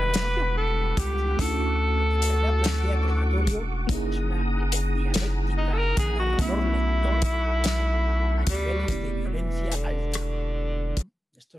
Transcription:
0.00 0.94 E1 loud
0.00 1.37 G3 medium
0.00 1.35 B3 medium
0.00 1.36 D4 medium
0.00 1.37 E4 medium
0.00 1.36 G4 medium
0.00 0.57 B4 loud
0.00 1.38 F#5 medium
0.00 8.85 F#5 medium
0.00 1.37 B5 medium
0.00 3.85 D6 medium
0.14 snare loud
0.14 closed hi-hat medium
0.57 1.00 A4 medium
0.97 1.35 C#2 medium
0.97 1.42 G4 loud
0.97 kick medium
0.97 closed hi-hat medium
1.37 3.50 D2 loud
1.37 3.84 A3 medium
1.37 3.85 C#4 medium
1.37 3.86 D4 medium
1.37 3.87 F#4 medium
1.37 3.48 A4 loud
1.37 3.87 C#6 medium
1.37 kick loud
1.37 closed hi-hat medium
1.42 3.86 E4 medium
1.42 1.48 F4 medium
1.50 3.91 F#4 medium
2.22 closed hi-hat medium
2.64 snare loud
2.64 closed hi-hat medium
3.47 3.86 E1 medium
3.47 kick medium
3.47 closed hi-hat medium
3.87 5.94 F#1 loud
3.87 6.34 A#3 medium
3.87 6.35 C#4 medium
3.87 6.36 D#4 medium
3.87 6.37 G#4 medium
3.87 6.37 A#5 medium
3.87 6.37 D#6 medium
3.87 kick loud
3.87 closed hi-hat medium
3.92 6.37 E4 medium
3.92 6.38 G#4 loud
4.72 closed hi-hat medium
5.14 snare loud
5.14 closed hi-hat medium
5.57 5.75 D#4 medium
5.74 5.80 A4 medium
5.79 5.98 A#4 loud
5.97 6.35 A#1 medium
5.97 6.18 G#4 loud
5.97 kick medium
5.97 closed hi-hat medium
6.20 6.38 F#4 loud
6.37 8.44 B1 loud
6.37 8.84 A3 medium
6.37 8.85 B3 medium
6.37 8.86 C#4 medium
6.37 8.86 A4 medium
6.37 8.87 B5 medium
6.37 8.86 C#6 medium
6.37 kick loud
6.37 closed hi-hat medium
6.42 8.45 E4 loud
6.42 8.87 E4 medium
6.42 8.88 F#4 medium
7.22 kick medium
7.22 closed hi-hat medium
7.64 snare loud
7.64 closed hi-hat medium
8.47 8.85 D2 medium
8.47 9.28 G3 loud
8.47 kick medium
8.47 closed hi-hat medium
8.87 10.93 E1 loud
8.87 11.03 A3 medium
8.87 11.03 B3 soft
8.87 8.96 C#4 soft
8.87 kick medium
8.87 closed hi-hat medium
8.92 11.03 E4 soft
8.92 11.03 G4 medium
8.97 11.03 D5 medium
9.26 9.35 F#3 soft
9.34 9.77 E3 medium
9.72 11.02 D3 medium
9.72 closed hi-hat medium
10.14 cross-stick loud
10.14 closed hi-hat medium
10.97 11.03 F#1 medium
10.97 kick medium
10.97 closed hi-hat soft

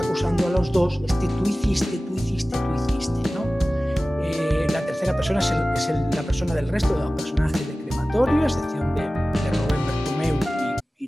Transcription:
0.00 1.13 C4 medium
0.00 1.12 D4 medium
0.00 1.12 F4 medium
0.00 1.11 G4 medium
0.00 0.25 A4 medium
0.00 closed hi-hat medium
0.00 low conga soft
0.21 0.36 G1 medium
0.21 0.76 G4 medium
0.38 snare loud
0.38 closed hi-hat medium
0.38 high conga medium
0.57 0.72 A#1 medium
0.57 kick medium
0.74 1.06 G1 medium
0.74 closed hi-hat medium
0.74 high conga medium
1.09 1.41 A1 medium
1.09 2.33 B3 medium
1.09 2.33 C#4 medium
1.09 2.34 E4 medium
1.09 2.34 G4 medium
1.09 kick loud
1.09 closed hi-hat medium
1.09 muted conga medium
1.28 snare soft
1.45 closed hi-hat medium
1.45 muted conga soft
1.64 1.80 C#2 medium
1.64 kick medium
1.81 snare medium
1.81 closed hi-hat medium
1.81 high conga medium
2.17 2.49 A1 medium
2.17 closed hi-hat medium
2.17 low conga medium
2.52 2.85 B1 medium
2.52 3.76 B3 medium
2.52 3.77 C#4 medium
2.52 3.77 E4 medium
2.52 3.77 G4 medium
2.52 closed hi-hat medium
2.89 kick medium
2.89 closed hi-hat medium
3.08 3.23 A1 medium
3.24 snare loud
3.24 closed hi-hat medium
3.24 high conga medium
3.29 4.01 C#5 medium
3.44 3.59 A1 medium
3.60 3.92 C#2 medium
3.60 kick medium
3.60 closed hi-hat medium
3.60 high conga medium
3.96 4.28 D2 loud
3.96 5.20 C4 medium
3.96 5.20 D4 medium
3.96 5.20 F4 medium
3.96 5.21 A4 medium
3.96 4.34 D5 medium
3.96 kick medium
3.96 closed hi-hat medium
3.96 muted conga medium
4.33 closed hi-hat medium
4.33 muted conga soft
4.38 5.11 D5 medium
4.51 4.66 D2 medium
4.51 kick medium
4.69 snare loud
4.69 closed hi-hat medium
4.69 high conga medium
5.05 5.36 C2 medium
5.05 closed hi-hat medium
5.10 5.25 D#5 medium
5.22 low conga medium
5.26 6.28 F5 loud
5.39 5.72 A1 medium
5.39 6.63 C4 medium
5.39 6.64 D4 medium
5.39 6.64 F4 medium
5.39 6.64 A4 medium
5.39 closed hi-hat medium
5.76 closed hi-hat medium
5.76 low conga medium
5.94 6.10 A1 medium
6.12 snare medium
6.12 closed hi-hat medium
6.12 high conga medium
6.30 6.46 C2 medium
6.30 kick medium
6.48 6.84 A#1 medium
6.48 closed hi-hat medium
6.48 high conga medium
6.83 7.15 C2 medium
6.83 8.06 A#3 medium
6.83 8.06 D4 medium
6.83 8.07 D#4 medium
6.83 8.07 G4 medium
6.83 kick medium
6.83 closed hi-hat medium
6.83 muted conga soft
7.18 closed hi-hat medium
7.18 muted conga soft
7.37 7.53 D#2 medium
7.37 kick medium
7.54 snare medium
7.54 closed hi-hat medium
7.54 high conga medium
7.90 8.22 C2 medium
7.90 8.08 A#5 medium
7.90 closed hi-hat medium
7.90 low conga medium
8.10 8.26 G5 medium
8.26 8.58 F1 medium
8.26 9.50 A3 medium
8.26 9.50 D#4 medium
8.26 9.51 G4 medium
8.26 9.34 D5 medium
8.26 8.60 A5 medium
8.26 muted conga soft
8.63 8.80 G5 medium
8.63 muted fingered electric bass stroke soft
8.81 8.97 F1 medium
8.81 8.98 F5 medium
8.97 9.14 D#5 medium
8.97 9.16 G5 medium
8.97 high conga medium
9.15 9.32 F1 medium
9.15 9.33 D#5 medium
9.15 high conga soft
9.33 9.50 G1 medium
9.33 9.68 D5 medium
9.33 snare medium
9.33 high conga medium
9.52 9.68 A1 medium
9.52 9.86 C5 medium
9.52 snare medium
9.69 10.01 A#1 loud
9.69 10.80 G3 medium
9.69 10.80 A#3 medium
9.69 10.80 C4 medium
9.69 10.80 D4 medium
9.69 10.80 F4 medium
9.69 10.80 G4 medium
9.69 kick loud
9.69 crash medium
9.69 muted conga medium
9.88 closed hi-hat soft
10.06 10.80 G5 medium
10.06 closed hi-hat medium
10.06 muted conga soft
10.24 10.40 A#1 medium
10.24 closed hi-hat medium
10.42 snare loud
10.42 closed hi-hat medium
10.42 high conga medium
10.46 10.80 F5 loud
10.59 closed hi-hat medium
10.77 10.80 A1 medium

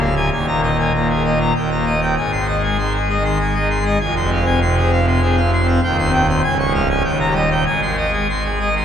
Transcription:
0.00 0.30 D1 loud
0.00 0.30 D2 loud
0.00 0.14 F5 medium
0.16 0.29 G#5 medium
0.32 1.52 D#1 loud
0.32 1.52 D#2 loud
0.32 0.46 G#5 loud
0.48 0.61 A#5 medium
0.53 0.71 A#2 medium
0.63 0.77 D#5 medium
0.74 0.92 A#3 medium
0.79 0.92 G#5 medium
0.94 1.12 A#2 medium
0.94 1.08 A#5 medium
1.10 1.23 G#4 medium
1.16 1.33 A#3 medium
1.25 1.39 D#5 medium
1.35 1.53 A#2 medium
1.41 1.53 A#5 medium
1.56 2.16 D#1 medium
1.56 2.16 D#2 medium
1.56 1.70 G5 medium
1.71 1.85 A#5 medium
1.76 1.94 A#3 medium
1.86 2.00 D#5 medium
2.01 2.15 G5 medium
2.17 3.97 G#1 medium
2.17 3.97 G#2 medium
2.17 2.31 G#5 medium
2.32 2.46 C6 medium
2.38 2.56 D#3 medium
2.48 2.62 D#5 medium
2.58 2.77 G#3 medium
2.63 2.77 G#5 medium
2.79 2.97 D#3 medium
2.79 2.93 C6 medium
2.94 3.08 G#4 medium
2.99 3.17 G#3 medium
3.10 3.23 D#5 medium
3.20 3.38 D#3 medium
3.24 3.38 C6 medium
3.40 3.58 G#3 medium
3.40 3.54 G#4 medium
3.55 3.69 D#5 medium
3.60 3.78 D#3 medium
3.70 3.84 C6 medium
3.80 3.98 G#3 medium
3.85 3.98 D#5 medium
4.01 5.79 F1 loud
4.01 5.79 F2 loud
4.01 4.14 G#5 medium
4.16 4.30 C6 loud
4.21 4.39 C3 medium
4.32 4.45 F5 medium
4.41 4.59 C4 medium
4.46 4.60 G#5 medium
4.62 4.80 C3 medium
4.62 4.75 C6 medium
4.77 4.91 G#4 medium
4.82 5.00 C4 medium
4.92 5.05 F5 loud
5.02 5.20 C3 medium
5.07 5.21 C6 medium
5.22 5.40 C4 medium
5.22 5.36 G#4 medium
5.37 5.51 F5 medium
5.42 5.60 C3 medium
5.53 5.66 C6 medium
5.63 5.80 C4 medium
5.68 5.81 F5 medium
5.83 6.42 D#1 loud
5.83 6.42 D#2 loud
5.83 5.97 G5 loud
5.99 6.12 C6 loud
6.03 6.21 C4 medium
6.13 6.27 G5 loud
6.29 6.41 C6 medium
6.44 7.03 C#1 loud
6.44 7.03 C#2 loud
6.44 6.57 G#5 medium
6.59 6.73 C#6 loud
6.65 6.82 G#3 medium
6.75 6.88 F5 medium
6.90 7.02 G#5 medium
7.05 7.65 D#1 loud
7.05 7.65 D#2 loud
7.05 7.18 G5 medium
7.20 7.34 A#5 loud
7.26 7.44 G3 medium
7.35 7.49 D#5 medium
7.51 7.64 G5 medium
7.66 8.85 G#1 medium
7.66 8.85 G#2 medium
7.66 7.80 G#5 medium
7.82 7.96 C6 medium
7.87 8.06 D#3 medium
7.97 8.12 D#5 medium
8.08 8.27 G#3 medium
8.13 8.27 G#5 medium
8.29 8.48 D#3 medium
8.29 8.43 C6 medium
8.45 8.59 G#4 medium
8.51 8.69 G#3 medium
8.61 8.74 D#5 medium
8.71 8.85 D#3 medium
8.76 8.85 C6 medium

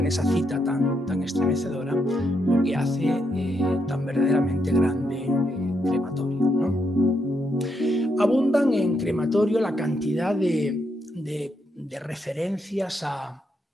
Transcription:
0.00 0.36 F#2 medium
0.22 0.36 A#3 medium
0.22 0.36 C#4 medium
0.22 0.36 F#4 loud
0.51 0.92 C#3 medium
0.79 0.93 A#3 medium
0.79 0.93 C#4 medium
0.79 0.93 F4 medium
1.07 1.48 F#2 medium
1.35 1.49 A#3 medium
1.35 1.49 C#4 medium
1.35 1.49 F#4 loud
1.63 2.04 C#3 medium
1.91 1.98 A#3 medium
1.91 1.98 C#4 medium
1.91 1.98 F#4 loud
2.05 2.19 A#3 medium
2.05 2.19 C#4 medium
2.05 2.19 G#4 medium
2.19 2.60 F#2 medium
2.47 2.61 A#3 medium
2.47 2.61 C#4 medium
2.47 2.61 F4 loud
2.75 3.17 C#3 medium
3.03 3.17 A#3 medium
3.03 3.17 C#4 medium
3.03 3.17 F#4 medium
3.31 3.73 F#2 medium
3.59 3.73 A#3 medium
3.59 3.73 C#4 medium
3.59 3.73 F#4 loud
3.87 4.29 C#3 medium
4.15 4.23 A#3 medium
4.15 4.23 C#4 medium
4.15 4.23 F#4 medium
4.29 4.43 A#3 medium
4.29 4.43 C#4 medium
4.29 4.43 F#4 medium
4.43 4.85 F#2 medium
4.71 4.85 A#3 medium
4.71 4.85 C#4 medium
4.71 4.85 F#4 loud
4.99 5.41 C#3 medium
5.27 5.41 A#3 medium
5.27 5.41 C#4 medium
5.27 5.41 F4 loud
5.55 5.97 F#2 medium
5.83 5.97 A#3 medium
5.83 5.97 C#4 medium
5.83 5.97 F#4 loud
6.11 6.53 C#3 medium
6.39 6.47 A#3 medium
6.39 6.47 C#4 medium
6.39 6.47 F#4 medium
6.53 6.67 A#3 medium
6.53 6.67 C#4 medium
6.53 6.67 F#4 medium
6.67 7.09 F#2 medium
6.95 7.09 A#3 medium
6.95 7.09 C#4 medium
6.95 7.09 F#4 loud
7.23 7.65 C#3 medium
7.51 7.65 A#3 medium
7.51 7.65 C#4 medium
7.51 7.65 F#4 medium
7.79 10.80 A#3 medium
7.79 10.80 D#4 medium
7.79 10.80 F#4 medium

